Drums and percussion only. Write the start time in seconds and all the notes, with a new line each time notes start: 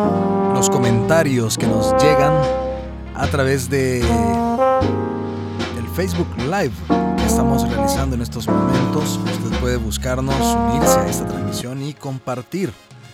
0.04 brush sweep
0.82 snare, hi-hat pedal
1.62 brush sweep, snare
2.42 snare, hi-hat pedal
3.22 brush sweep, snare
4.01 snare, hi-hat pedal
4.80 brush sweep, snare
5.59 snare, hi-hat pedal
6.13 snare
6.38 brush sweep, snare
6.91 snare
7.17 snare, hi-hat pedal
7.69 snare
7.95 brush sweep, snare
8.73 snare, hi-hat pedal
8.99 snare
9.25 snare
9.52 brush sweep, snare
10.30 snare, hi-hat pedal
10.81 snare
11.07 brush sweep, snare